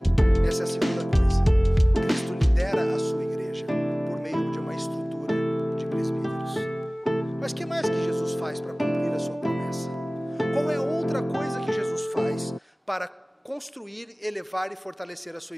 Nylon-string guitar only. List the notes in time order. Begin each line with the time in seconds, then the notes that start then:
Already playing: E4
0.18 A4
1.13 G4
1.47 A4
1.96 A4
2.73 A4
3.68 D4
4.33 E4
5.29 A4
6.24 G4
6.56 A4
7.06 A4
7.83 A4
8.80 D4
9.45 E4
10.40 A4
11.34 G4
11.68 A4
12.17 A4